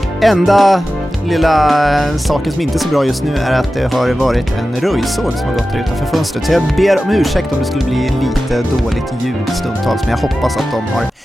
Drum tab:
HH |x-xxx-x-x-x-x-o-|x-xxx-x-x-x-x-x-|x-x-x-x-x-x-x-o-|x-x-x-x-x-x-x-o-|
CP |----x-------x---|----x-------x---|----x-------x---|----x-------x---|
SD |----o-------o---|----o-------o---|----o-------o---|----o-------o---|
BD |o-------o-o-----|o-------o-o----o|o-------o-o-----|o-------o-o----o|

HH |x-x-x-x-x-x-x-o-|
CP |----x-------x---|
SD |----o-------o---|
BD |o-------o-o-----|